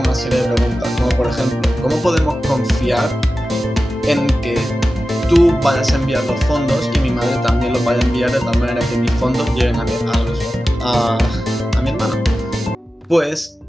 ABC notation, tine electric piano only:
X:1
M:4/4
L:1/8
Q:1/4=113
K:Aphr
V:1 name="Tine electric piano"
[B,DFd]3 [B,DFga]2 [B,DFd]3 | [A,CEGc]3 [A,CEGe]2 [A,CEGc]3 | [A,CEGc]3 [A,CEGe]2 [A,CEGc]3 | [B,DFda]3 [B,DFga]2 [B,DFd]3 |
[B,DFd]3 [B,DFga]2 z3 | [A,CEGc]3 [A,CEGe]2 [G,CEGc]3 |]